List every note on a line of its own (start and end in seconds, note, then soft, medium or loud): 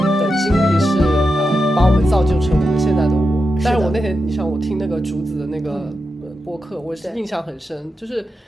0.00 0.27 E3 medium
0.00 0.28 G3 medium
0.00 0.28 C4 medium
0.00 0.26 G4 medium
0.00 0.29 D5 medium
0.00 0.08 E6 loud
0.07 0.30 D6 loud
0.28 0.50 G3 soft
0.28 0.50 C4 soft
0.28 0.49 G4 soft
0.28 0.51 F#5 loud
0.32 0.50 F#6 medium
0.49 0.77 G2 medium
0.49 0.78 E3 medium
0.49 0.79 G3 medium
0.49 0.79 C4 medium
0.49 0.77 G4 medium
0.49 0.80 E5 medium
0.49 0.80 E6 medium
0.79 1.00 G3 soft
0.79 1.01 C4 soft
0.79 1.00 G4 medium
0.79 0.98 D5 medium
0.79 0.85 E6 medium
0.84 1.01 D6 medium
1.00 1.27 D2 loud
1.00 1.49 D3 medium
1.00 1.51 A3 medium
1.00 1.51 D4 loud
1.00 1.53 F#4 medium
1.00 1.96 D5 medium
1.00 1.06 E6 loud
1.05 1.97 D6 loud
1.49 1.78 D3 medium
1.49 1.79 A3 medium
1.49 1.80 D4 medium
1.54 1.78 F#4 medium
1.79 1.99 B1 medium
1.79 2.00 A3 soft
1.79 2.01 D4 soft
1.79 2.00 F#4 medium
2.00 2.27 C2 medium
2.00 2.45 D3 medium
2.00 2.54 A3 medium
2.00 2.60 D4 medium
2.00 2.66 F#4 medium
2.30 2.49 D2 medium
2.46 6.97 D3 medium
2.52 6.98 D2 loud
2.52 7.03 A3 medium
2.61 7.06 D4 medium
2.66 7.09 F#4 loud